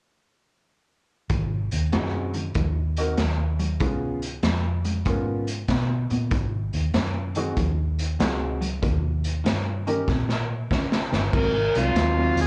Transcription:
1.30 G#1 G#2 D#3, kick, closed hi-hat
1.71 D#2, closed hi-hat
1.92 F#2 G#2 D#3 C4 D#4 F#4 G#4, snare, closed hi-hat
2.33 G#2 D#3, closed hi-hat
2.54 D#2 G#2 F3, kick, closed hi-hat
2.97 C4 D#4 F#4 A#4, closed hi-hat
3.17 D#2 G#2 F#3, snare, closed hi-hat
3.59 G#2 F#3, closed hi-hat
3.80 C#2 C#3 G#3 B3 C#4 F4 G#4, kick, closed hi-hat
4.22 closed hi-hat
4.43 F2 C#3 G#3, snare, closed hi-hat
4.85 C#3 G#3, closed hi-hat
5.05 G#2 C#3 A#3 B3 C#4 F4 A#4, kick, closed hi-hat
5.47 closed hi-hat
5.68 B2 C#3 B3, kick, snare, closed hi-hat
6.10 A#2 C#3 B3, closed hi-hat
6.31 G#1 G#2 D#3, kick, closed hi-hat
6.73 D#2, closed hi-hat
6.94 F#2 G#2 D#3, snare, closed hi-hat
7.35 G#2 D#3 C4 D#4 F#4 G#4, closed hi-hat
7.57 D#2 G#2 F3, kick, closed hi-hat
7.99 closed hi-hat
8.19 C#2 G#2 F#3 C4 D#4 F#4 G#4, snare, closed hi-hat
8.61 G#2 F#3, closed hi-hat
8.82 D#2 D#3 A#3, kick, closed hi-hat
9.24 closed hi-hat
9.44 G2 D#3 A#3, snare, closed hi-hat
9.87 D#3 A#3 C#4 D#4 G4 A#4, closed hi-hat
10.08 A#2 D#3 C4, kick, snare
10.29 snare
10.71 C#3 D#3 C#4, kick, snare
10.92 snare
11.13 G1 D#3 C#4, snare
11.33 G#1 G#2 F#3 C4 D#4 A#4, kick, crash
11.55 muted clean electric guitar stroke
11.75 C2 G#2 F#3 C4 D#4 F4, closed hi-hat
11.95 D#2 G#2 F#3 C4 D#4, snare, closed hi-hat
12.17 G#2 F#3 C4 D#4
12.36 D#2, closed hi-hat
12.41 G#4

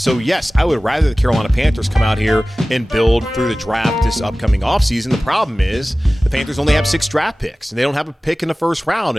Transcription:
0.06 snare, clap, closed hi-hat, high conga
0.38 muted upright bass stroke, closed hi-hat
0.55 C2, kick
0.69 closed hi-hat, muted conga
0.87 A#1
1.01 kick, closed hi-hat, low conga
1.18 G1, kick
1.32 snare, clap, closed hi-hat, high conga
1.49 G1, kick, snare
1.64 F1, kick, closed hi-hat, high conga
1.81 F#1, snare
1.96 G1 G4 G5, kick, closed hi-hat, muted conga
2.14 snare
2.27 F4 F5, closed hi-hat
2.58 snare, clap, closed hi-hat, high conga
2.90 D4 D5, muted upright bass stroke, closed hi-hat
3.07 D2, kick
3.21 C4 C5, closed hi-hat, muted conga
3.39 C2
3.53 closed hi-hat, low conga
3.70 A#1
3.84 A#3 A#4, snare, clap, closed hi-hat, high conga
4.01 kick, snare
4.16 G1, closed hi-hat, high conga
4.33 B1, snare
4.48 C2, kick, closed hi-hat, muted conga
4.66 snare
4.79 kick, closed hi-hat
5.11 snare, clap, closed hi-hat, high conga
5.42 muted upright bass stroke, closed hi-hat
5.59 E2, kick
5.73 C3, closed hi-hat, muted conga
5.90 D2
6.05 kick, open hi-hat, low conga
6.22 D2, kick
6.37 clap, high conga
6.54 E1
6.68 G1 A#3 A4 D5, kick, clap, crash, muted conga

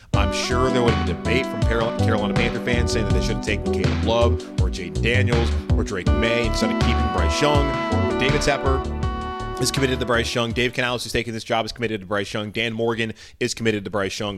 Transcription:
0.13 E2 G3 B3 D4 F#4, kick, closed hi-hat
0.32 closed hi-hat
0.44 F#4
0.51 E1 E4, closed hi-hat
0.68 G3 B3 D4 F#4, closed hi-hat
0.88 E2 F#4, snare, closed hi-hat
1.07 closed hi-hat
1.25 E2 E4, closed hi-hat
1.44 closed hi-hat
1.62 D4, kick, closed hi-hat
1.81 snare, closed hi-hat
1.98 G2 G3 B3 D4 F#4, closed hi-hat
2.18 E1, closed hi-hat
2.36 E1 B3, snare, closed hi-hat
2.55 closed hi-hat
2.67 E4
2.73 E2 D4, kick, closed hi-hat
2.92 E1, closed hi-hat
3.09 G3 B3 D4 F#4, kick, closed hi-hat
3.29 closed hi-hat
3.47 E1, closed hi-hat
3.65 E2 G3 B3 D4 F#4, closed hi-hat
3.84 E2, snare, closed hi-hat
4.03 closed hi-hat
4.21 E2, closed hi-hat
4.40 closed hi-hat
4.58 kick, closed hi-hat
4.77 closed hi-hat
4.95 B1, closed hi-hat
5.14 G2, closed hi-hat
5.32 D2, snare, closed hi-hat
5.51 closed hi-hat
5.70 E2, kick, closed hi-hat
5.88 closed hi-hat
6.06 D2 A3 B3 D4 E4 F#4 B4 D5 A5, kick, closed hi-hat
6.25 closed hi-hat
6.44 D1 E4, closed hi-hat
6.61 A3 B3 E4 F#4, closed hi-hat
6.81 D2 F#4, snare, closed hi-hat
7.00 closed hi-hat
7.18 D2 E4, closed hi-hat
7.36 closed hi-hat
7.55 kick, closed hi-hat
7.74 snare, closed hi-hat
7.90 F#2 A3 B3 E4 F#4, closed hi-hat
8.11 D1 D4, closed hi-hat
8.29 D1, snare, closed hi-hat
8.47 closed hi-hat
8.66 D2 F#4, kick, closed hi-hat
8.85 D1, closed hi-hat
9.02 A3 B3 E4 F#4, kick, closed hi-hat
9.21 closed hi-hat
9.40 D1, closed hi-hat
9.58 D2 A3 B3 E4 F#4, closed hi-hat
9.77 D2 E4, snare, closed hi-hat
9.95 closed hi-hat
10.14 D2, closed hi-hat
10.32 closed hi-hat
10.50 D4, kick, closed hi-hat
10.69 closed hi-hat
10.87 A1, closed hi-hat
11.06 F#2, closed hi-hat
11.25 snare, closed hi-hat
11.43 B1, closed hi-hat
11.62 kick, closed hi-hat
11.81 D1, closed hi-hat

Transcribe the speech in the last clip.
I'm sure there would have been debate from Carolina Panther fans saying that they should have taken Caleb Love or Jayden Daniels or Drake Maye instead of keeping Bryce Young. But David Tepper, is committed to Bryce Young. Dave Canales, who's taking this job, is committed to Bryce Young. Dan Morgan is committed to Bryce Young.